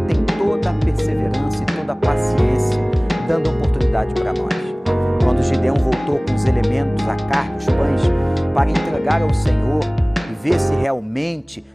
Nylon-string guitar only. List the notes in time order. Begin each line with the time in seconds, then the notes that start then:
Already playing: F4
0.28 G#4
0.47 A#4
0.62 G#4
0.98 A#4
1.34 G#4
2.39 F#4
3.10 G#4
3.29 A#4
3.45 G#4
3.81 A#4
4.16 F#4
5.22 F4
5.92 G#4
6.12 A#4
6.27 G#4
6.63 A#4
6.99 G#4
8.03 F4
8.74 G#4
8.94 A#4
9.10 G#4
9.46 D#4
9.81 F4